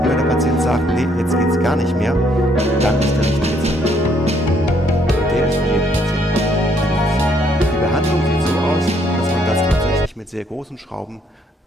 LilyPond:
<<
  \new Staff \with { instrumentName = "String section" } { \time 6/8 \key fis \major \tempo 4. = 48 << { r2. | r2. | gis''2.~ | gis''2. | } \\ { r2. | r2. | <ais' dis''>2. | <cis'' eis''>2. | } >> }
  \new Staff \with { instrumentName = "Grand piano" } { \time 6/8 \key fis \major << { <cis'' fis''>16 r2 <ais' dis''>16 <fis' b'>16 <eis' ais'>16~ | <eis' ais'>16 r4. r16 <ais' dis''>16 <dis'' gis''>16 <b' eis''>16 <ais' dis''>16~ | <ais' dis''>16 r4. r16 <gis'' cis'''>16 <eis'' ais''>16 <dis'' gis''>16 <cis'' fis''>16~ | <cis'' fis''>16 r4. <eis'' ais''>16 <dis'' gis''>16 <cis'' fis''>16 <ais' dis''>16 <gis' cis''>16 | } \\ { <dis b fis' gis' ais'>4. <b fis' gis' ais'>4. | <cis cis' dis' e' eis' b'>4. <cis' dis' eis' gis'>4. | <dis' fis' gis' a' ais'>4. <dis' fis' gis' cis''>4. | <dis eis' fis' gis' cis''>4. r4. | } >> }
  \new Staff \with { instrumentName = "Tonewheel organ" } { \time 6/8 \key fis \major << { r2. | r2. | r2 <gis' cis''>8 <eis' ais'>16 <cis' fis'>16~ | <cis' fis'>16 r4. r16 <cis'' fis''>16 <ais' eis''>8 <ais' dis''>16 | } \\ { r2. | r2. | <fis ais dis' gis'>2. | <eis gis cis' dis' gis'>2. | } >> }
  \new Staff \with { instrumentName = "Slap bass" } { \clef bass \time 6/8 \key fis \major dis,4 eis,4. bis,,8 | cis,4 dis,4. eis,,8 | fis,,4 gis,,4. d,8 | dis,4 eis,4. g,,8 | }
  \new DrumStaff \with { instrumentName = "Drums" } \drummode { \time 6/8 r4. r4. | sn16 sn16 sn16 sn16 sn16 sn16 sn16 toml16 sn16 tomfh16 tomfh16 tomfh16 | <hh bd>8 hh8 hh8 <hh sn>8 hh8 hh8 | <hh bd>8 <hh sn>8 hh8 <hh sn>8 hh8 <hh bd>8 | }
>>